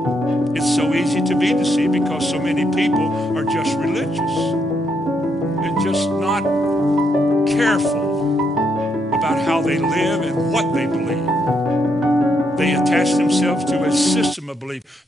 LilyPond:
\new Staff \with { instrumentName = "Felt piano" } { \time 4/4 \key b \minor \tempo 4 = 84 << { fis''16 cis''16 d'16 fis''16 cis''8 fis16 fis''16 cis''8 fis16 fis''16 cis''8 fis16 fis''16 | a''16 cis''16 e'16 a''16 cis''16 e'16 e16 a''16 cis''16 e'16 e16 a''16 cis''16 e'16 e16 a''16 | b''16 d''16 g'16 b''16 d''16 g'16 d16 b''16 d''16 g'16 d16 b''16 d''16 g'16 d16 b''16 | a''16 cis''16 e'16 a''16 cis''16 e'16 e16 a''16 cis''16 e'16 e16 a''16 cis''16 e'16 e16 a''16 |
fis''16 cis''16 d'16 fis''16 cis''8 fis16 fis''16 cis''16 d'16 fis16 fis''16 cis''8 fis16 fis''16 | } \\ { b,16 d'8 d'16 cis'16 d'8 d'16 b16 d'8 d'16 cis'16 d'8 d'16 | a,4 cis'8 r8 e8 r8 cis'8 r8 | g,4 d'8 r8 d8 r8 d'8 r8 | a,4 cis'8 r8 e8 r8 cis'8 r8 |
b,16 d'8 d'16 cis'16 d'8 d'16 b8 r16 d'16 cis'16 d'8 d'16 | } >> }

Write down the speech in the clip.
It's so easy to be deceived because so many people are just religious. They're just not careful about how they live and what they believe. They attach themselves to a system of belief.